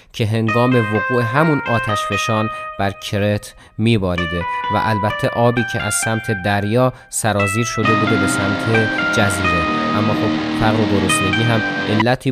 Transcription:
0.48 D#5
0.72 C5
0.95 C5
1.41 A#4
1.66 C5
1.89 D#5
2.12 D#5
4.18 D5
4.41 B4
4.64 B4
5.10 D5
5.57 G5
5.80 F5
6.03 G5
7.40 E5
7.84 C3 G3 C4 D#4 D#5
8.07 G3 C4 D#4 F5
8.30 C3 G3 C4 D#4
8.53 G3 C4 D#4
8.75 G5
8.98 G3 C4 D#4 F5
9.21 C3 G3 C4 D#4
9.44 D#5
9.67 D#3 G3 A#3 D#4
9.90 G3 A#3 D#4
10.13 D#3 G3 A#3 D#4
10.36 G3 A#3 D#4
10.82 G3 A#3 D#4
11.06 D#3 G3 A#3 D#4 D#5
11.33 G5
11.51 G2 D3 G3 B3 D4
11.76 G3 B3 D4
11.97 G2

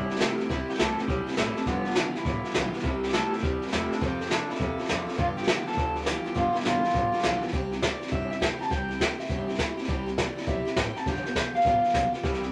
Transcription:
Already playing: G1 C3 G3 C4 E4
0.10 C4 E4 G4, snare
0.15 C3, snare
0.20 C3 G3 A3 C4 E4 G4, snare, hi-hat pedal
0.38 C4 E4 G4, muted upright bass stroke, snare
0.49 C2 C3 G3 C4 E4 G4, kick, snare
0.68 C4 E4 G4, snare
0.74 snare
0.78 C2 C3 G3 A3 C4 E4 G4 A4, snare, hi-hat pedal
0.97 C4 E4 G4, snare
1.08 B1 C3 G3 C4 E4 G4, kick, snare
1.26 C4 E4 G4, muted upright bass stroke, snare
1.32 snare
1.37 A1 C3 G3 A3 C4 E4 G4, snare, hi-hat pedal
1.55 C4 D4 E4 G4, snare
1.66 G1 G2 D3 F3 B3 F4 G4, kick, snare
1.85 F3 B3 F4 G4, snare
1.90 snare
1.95 G2 D3 E3 F3 B3 D4 F4 G4, snare, hi-hat pedal
2.15 F3 B3 E4 F4 G4, muted upright bass stroke, snare
2.25 A1 G2 D3 F3 B3 F4 G4, kick, snare
2.44 F3 B3 F4 G4, snare
2.49 snare
2.54 B1 G2 D3 E3 F3 B3 F4 G4, snare, hi-hat pedal
2.73 F3 B3 F4 G4, muted upright bass stroke, snare
2.79 snare
2.83 C2 C3 G3 C4 E4 G4, kick, snare
3.03 C4 E4 G4, snare
3.08 snare
3.13 C3 G3 A3 C4 E4 G4 A4, snare, hi-hat pedal
3.32 C4 E4 G4, muted upright bass stroke, snare
3.38 snare
3.42 D2 C3 G3 C4 E4 G4, kick, snare
3.62 C4 E4 G4, snare
3.67 snare
3.71 E2 C3 G3 A3 C4 E4 G4, snare, hi-hat pedal
3.91 C4 D4 E4 G4, muted upright bass stroke, snare
4.00 F2 C3 F3 C4 F4 A4, kick, snare
4.19 C4 F4 A4, snare
4.26 snare
4.30 F2 D3 F3 C4 D4 F4 A4, snare, hi-hat pedal
4.48 C4 E4 F4 A4, muted upright bass stroke, snare
4.55 F3, snare
4.60 E2 F2 C3 C4 F4 A4, kick, snare
4.78 C4 F4 A4, snare
4.84 F3, snare
4.89 F2 D3 C4 F4 A4, snare, hi-hat pedal
5.07 C4 F4 A4, snare
5.13 snare
5.17 G2 D3 F3 B3 F4 G4, kick, snare
5.37 F3 B3 F4 G4, snare
5.43 snare
5.47 G2 D3 E3 F3 B3 F4 G4, snare, hi-hat pedal
5.66 F3 B3 F4 G4 A4, muted upright bass stroke, snare
5.71 snare
5.77 D2 G2 D3 F3 B3 F4 G4, kick, snare
5.96 F3 B3 F4 G4, snare
6.01 snare
6.06 G2 D3 E3 F3 B3 F4 G4, snare, hi-hat pedal
6.24 F3 B3 F4 G4, muted upright bass stroke, snare
6.35 G2 D3 F3 B3 F4 G4, kick, snare
6.53 F3 B3 E4 F4 G4, snare
6.60 G2, snare
6.64 G1 G2 D3 E3 F3 B3 F4 G4, snare, hi-hat pedal
6.83 F3 B3 F4 G4, muted upright bass stroke, snare
6.89 F3, snare
6.94 A1 G2 D3 B3 F4 G4, kick, snare
7.12 F3 B3 F4 G4, muted upright bass stroke, snare
7.18 snare
7.23 B1 G2 D3 E3 F3 B3 F4 G4, snare, hi-hat pedal
7.41 F3 B3 F4 G4, muted upright bass stroke, snare
7.47 snare
7.52 C2 C3 G3 C4 E4 G4, kick, snare
7.72 C4 E4 G4, snare
7.81 G3 C4 G4 D5, kick, snare, hi-hat pedal
8.01 C4 E4 G4, muted upright bass stroke, snare
8.07 C3, snare
8.11 G1 G3 C4 E4 G4 E5, kick, snare
8.30 C4 E4 G4 E5, snare
8.40 G3 C4 E4 G4 G5, kick, snare, hi-hat pedal
8.59 C4 E4 G4 A5, muted upright bass stroke, snare
8.70 C2 C3 G3 C4 E4 G4 G5, kick, snare
8.88 C4 E4 G4, snare
8.99 G3 C4 E4 G4 G5, kick, snare, hi-hat pedal
9.18 C4 E4 G4 E5, muted upright bass stroke, snare
9.25 C3, snare
9.30 G1 G3 C4 E4 G4, kick, snare
9.48 C4 E4 G4, snare
9.54 snare
9.58 G3 C4 E4 G4, kick, snare, hi-hat pedal
9.77 C4 E4 G4, muted upright bass stroke, snare
9.84 C3, snare
9.88 C2 G3 C4 E4 G4, kick, snare
10.06 C4 E4 G4, snare
10.17 G3 C4 E4 G4 D5, kick, snare, hi-hat pedal
10.36 C4 E4 G4, muted upright bass stroke, snare
10.42 snare
10.47 B1 C3 G3 C4 E4 G4 E5, kick, snare
10.65 C4 E4 G4, snare
10.76 A1 G3 C4 E4 G4 G5, kick, snare, hi-hat pedal
10.95 C4 E4 G4 A5, snare
11.06 G1 G2 D3 F3 B3 F4 G4 G5, kick, snare
11.16 snare
11.25 F3 B3 F4 G4, snare
11.35 F3 B3, kick, snare, hi-hat pedal
11.54 F3 B3 F4 G4 F5, muted upright bass stroke, snare
11.60 snare
11.65 A1 G2 D3 F3 B3 F4 G4, kick, snare
11.84 F3 B3 F4 G4, snare
11.89 snare
11.93 B1 F3 B3 F4 G4, kick, snare, hi-hat pedal
12.13 F3 B3 F4 G4, muted upright bass stroke, snare
12.23 C2 C3 G3 C4 E4 G4, kick, snare
12.33 snare
12.42 C4 E4 G4, snare

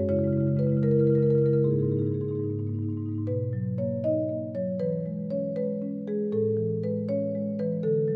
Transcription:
0.00 G#3
0.09 C#3 G#3 E4 C#5
0.16 C#3 G#3 E4
0.24 C#3 G#3 E4
0.33 G#3 E4
0.38 C#3 G#3 E4
0.47 C#3 G#3 E4
0.55 C#3 G#3 E4 B4
0.63 G#3 E4
0.67 C#3 E4
0.72 G#3
0.77 C#3 E4
0.83 C#3 G#3 E4 A#4
0.90 C#3 G#3 E4 A#4
0.97 C#3 G#3 E4 A#4
1.04 G#3 E4 A#4
1.10 C#3 E4
1.15 C#3 G#3 A#4
1.19 G#3 E4 A#4
1.26 C#3 G#3 E4
1.30 A#4
1.35 C#3 G#3 E4 A#4
1.41 C#3 E4
1.46 G#3 E4 A#4
1.53 C#3 G#3 E4 A#4
1.64 G#2 A#3 D#4 G#4
1.71 G#2 A#3 D#4 G#4
1.79 A#3 D#4 G#4
1.83 G#2 G#4
1.88 G#2 A#3 D#4 G#4
1.97 A#3 D#4 G#4
2.02 G#2 D#4
2.07 A#3 G#4
2.12 G#2 A#3 D#4 G#4
2.21 G#2 A#3 D#4 G#4
2.28 G#2 D#4 G#4
2.33 A#3 D#4 G#4
2.40 G#2 A#3
2.44 D#4
2.50 G#2 A#3 D#4
2.59 G#2 A#3 D#4
2.66 G#2 A#3 D#4
2.74 A#3 D#4
2.79 G#2 D#4
2.84 A#3
2.88 G#2 D#4
2.93 A#3
2.97 G#2 D#4
3.02 A#3 D#4
3.08 G#2 A#3
3.15 G#2 D#4
3.27 B2 B4
3.53 F#3
3.78 A#3 C#5
4.04 D#4 D#5
4.29 A#3
4.55 F#3 C#5
4.80 E3 B4
5.06 G#3
5.30 C#4 C#5
5.56 G#3 B4
5.82 C#4
6.08 G#3 G#4
6.32 A2 A4
6.57 E3
6.83 G#3 B4
7.09 C#4 C#5
7.35 G#3
7.59 E3 B4
7.83 D3 A4
8.08 F#3

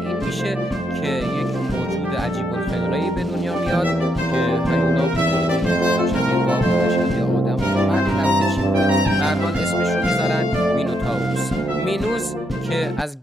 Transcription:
Already playing: F2 F3 A3
0.05 A3 C4 F4 D5
0.21 C2 C5, concert bass drum, snare
0.38 A3 C4 F4 C5
0.55 A3 C4 F4 D5
0.71 F2 C5, concert bass drum, snare
0.87 A3 C4 F4
1.04 A3 C4 F4 A4, snare
1.20 C2 D5, concert bass drum, snare
1.37 A3 C4 F4
1.53 A3 C4 F4 C5
1.69 F2 G3 D4 A#4, concert bass drum, snare
1.86 G3 D4 G4 A#4
2.02 G3 D4 G4
2.19 F2 A4, concert bass drum, snare
2.35 G3 D4 G4
2.51 G3 D4 G4
2.67 F2 A#4, concert bass drum, snare
2.84 G3 D4 G4
3.01 G3 D4 G4, snare
3.16 F2, concert bass drum, snare
3.33 G3 D4 G4
3.50 G3 D4 G4 D5
3.67 E2 A#3 C4 G5, concert bass drum, snare, crash
3.83 A#3 C4 G4 E5
3.99 A#3 C4 G4 D5
4.16 E2 C5, concert bass drum, snare
4.31 A#3 C4 G4 C5
4.48 A#3 C4 G4 D5
4.64 E2 C5, concert bass drum, snare
4.82 A#3 C4 G4
4.97 A#3 C4 G4 A#4, snare
5.14 E2 E5, concert bass drum, snare
5.31 A#3 C4 G4
5.47 A#3 C4 G4 D5
5.62 F2 A3 C4 C5, concert bass drum, snare
5.80 A3 C4 F4 C5
5.96 A3 C4 F4 A4
6.12 C2 A#4, concert bass drum, snare
6.30 A3 C4 F4
6.46 A3 C4 F4 A4
6.61 F2 C5, concert bass drum, snare
6.78 A3 C4 F4
6.95 A3 C4 F4
7.10 C2, concert bass drum, snare
7.27 A3 C4 F4
7.43 A3 C4 F4
7.59 G2 E3 C4 A#4, concert bass drum, snare, crash
7.74 G3 C4 E4 D5
7.91 G3 C4 E4 C5
8.07 G2 A#4, concert bass drum, snare
8.23 G3 C4 E4 A#5
8.40 G3 C4 E4 A5
8.57 G2 A5, concert bass drum, snare
8.74 G3 C4 E4 G5
8.90 G3 C4 E4 A#5, snare
9.06 G2 G5, concert bass drum, snare
9.22 G3 C4 E4 F5
9.38 G3 C4 E4 E5
9.54 F2 F3 A3 F5, concert bass drum, snare
9.72 A3 C4 F4
9.88 A3 C4 F4 G5
10.03 C2 F5, concert bass drum, snare
10.22 A3 C4 F4
10.37 A3 C4 F4
10.53 F2 D5, concert bass drum, snare
10.69 A3 C4 F4
10.85 A3 C4 F4 C5, snare
11.02 C2 F5, concert bass drum, snare
11.18 A3 C4 F4
11.34 A3 C4 F4 C5
11.51 D2 F3 A#3 F5, concert bass drum, snare, crash
11.68 A#3 F4 E5
11.85 A#3 F4 D5
12.00 D2 C5, concert bass drum, snare
12.17 A#3 F4 C5
12.34 A#3 F4 D5
12.50 C2 A3 C5, concert bass drum, snare
12.66 A3 C4 F4 A#4
12.82 A3 C4 F4 A4, snare
12.98 G4, concert bass drum, snare

